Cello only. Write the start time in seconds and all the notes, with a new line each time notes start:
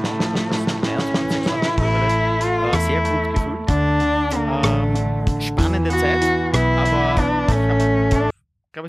Already playing: A3
0.84 C#4
1.48 E4
1.81 E4
2.42 F4
2.74 E4
3.69 D4
4.35 A#3
4.65 A3
5.91 F#4
6.55 E4
7.19 D4
7.51 C#4
8.15 D4